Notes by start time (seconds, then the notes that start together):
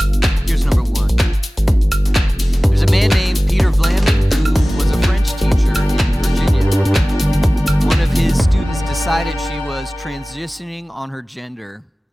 Already playing: A#3 G4 F5
0.00 G1, closed hi-hat, open hi-hat, cabasa, high woodblock
0.13 closed hi-hat, cabasa
0.23 kick, snare, clap, closed hi-hat, open hi-hat, cabasa
0.36 F1, closed hi-hat, cabasa
0.48 closed hi-hat, open hi-hat, cabasa
0.61 snare, closed hi-hat, cabasa
0.72 G1, kick, closed hi-hat, cabasa
0.85 closed hi-hat, cabasa
0.95 closed hi-hat, open hi-hat, cabasa
1.09 A#1, closed hi-hat, cabasa
1.19 kick, snare, clap, closed hi-hat, cabasa
1.33 closed hi-hat, cabasa
1.43 closed hi-hat, open hi-hat, cabasa
1.57 G#1, closed hi-hat, cabasa
1.68 kick, closed hi-hat, cabasa
1.81 closed hi-hat, cabasa
1.92 G1, closed hi-hat, open hi-hat, cabasa, high woodblock
2.05 snare, closed hi-hat, cabasa
2.15 kick, snare, clap, closed hi-hat, cabasa
2.29 F1, closed hi-hat, cabasa
2.39 open hi-hat, cabasa
2.53 snare, closed hi-hat, cabasa
2.64 G2, kick, closed hi-hat, cabasa
2.77 closed hi-hat, cabasa
2.88 kick, closed hi-hat, open hi-hat, cabasa
3.01 G2, closed hi-hat, cabasa
3.11 G1, kick, snare, clap, closed hi-hat, cabasa
3.25 snare, closed hi-hat, cabasa
3.35 closed hi-hat, open hi-hat, cabasa
3.49 G1, closed hi-hat, cabasa
3.60 kick, snare, closed hi-hat, cabasa
3.73 G1, closed hi-hat, cabasa
3.83 snare, closed hi-hat, open hi-hat, cabasa, high woodblock
3.90 snare, closed hi-hat
3.97 snare, closed hi-hat, cabasa
4.03 snare, closed hi-hat
4.07 G2, kick, snare, clap, closed hi-hat, open hi-hat, cabasa
4.21 closed hi-hat, cabasa
4.31 G1, snare, closed hi-hat, open hi-hat, cabasa
4.45 snare, closed hi-hat, cabasa, high woodblock
4.56 G1 D4, kick, closed hi-hat, crash, impact, cabasa
4.63 A#4
4.69 closed hi-hat, cabasa
4.74 G5
4.80 closed hi-hat, open hi-hat, cabasa
4.93 A#1, closed hi-hat, cabasa
5.03 kick, snare, clap, closed hi-hat, cabasa
5.17 closed hi-hat, cabasa
5.27 closed hi-hat, open hi-hat, cabasa
5.41 G#1, closed hi-hat, cabasa
5.51 kick, closed hi-hat, cabasa
5.65 closed hi-hat, cabasa
5.75 G1, closed hi-hat, open hi-hat, cabasa, high woodblock
5.89 snare, closed hi-hat, cabasa
5.99 kick, snare, clap, closed hi-hat, cabasa
6.13 F1, closed hi-hat, cabasa
6.24 open hi-hat, cabasa
6.36 snare, closed hi-hat, cabasa
6.48 G2, kick, closed hi-hat, cabasa
6.61 closed hi-hat, cabasa
6.72 closed hi-hat, open hi-hat, cabasa
6.85 G2, closed hi-hat, cabasa
6.95 G1, kick, snare, clap, closed hi-hat, cabasa
7.09 snare, closed hi-hat, cabasa
7.20 closed hi-hat, open hi-hat, cabasa
7.33 G1, closed hi-hat, cabasa
7.43 kick, closed hi-hat, cabasa
7.57 closed hi-hat, cabasa
7.66 G1, closed hi-hat, open hi-hat, cabasa, high woodblock
7.81 closed hi-hat, cabasa
7.91 kick, snare, clap, closed hi-hat, open hi-hat, cabasa
8.05 F1, closed hi-hat, cabasa
8.15 closed hi-hat, open hi-hat, cabasa
8.29 snare, closed hi-hat, cabasa
8.39 G1 D4, kick, floor tom, impact
8.48 A#4
8.56 G5